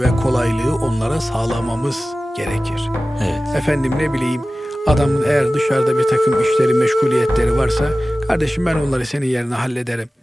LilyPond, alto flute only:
\new Staff \with { instrumentName = "Alto flute" } { \time 10/8 \tempo 4 = 62 e'4 f'8 e'8 f'8 e'8 d'8. e'16 e'8 gis'8 | a'1 r4 | }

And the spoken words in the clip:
ve kolaylığı onlara sağlamamız gerekir. Evet. Efendim ne bileyim adamın eğer dışarıda bir takım işleri meşguliyetleri varsa kardeşim ben onları senin yerine hallederim.